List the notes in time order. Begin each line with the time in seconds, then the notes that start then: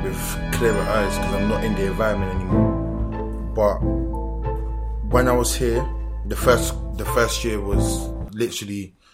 Already playing: E1 E2 B2 G#3 B3 D4 B4 D5 G#5
0.05 taiko low-mid
0.38 taiko
0.54 C#6, taiko low-mid
0.87 C#6
1.19 taiko
1.36 taiko low-mid
1.52 taiko low-mid
1.85 taiko high
2.01 taiko high
2.18 taiko low-mid
2.34 taiko low
2.49 A1 A2 E3 A3 C4 E4 C5 C6, taiko
2.99 taiko
3.15 A4 C5 A5
3.81 E1 E2 E3 A3 C4 E4, taiko
4.13 A#4 A5
4.45 A4 C5 A5, taiko mid
5.12 A1 A2 E3 C4 E4, taiko
5.61 taiko
5.76 A4 C5 A5
6.41 E1 E2 E3 A3 C4 E4, taiko
7.08 A4 C5 A5 C6, taiko mid
7.72 A1 A2 E3 G3 C4 E4, taiko
8.21 taiko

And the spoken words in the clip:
with clearer eyes because I'm not in the environment anymore. But when I was here, the first the first year was literally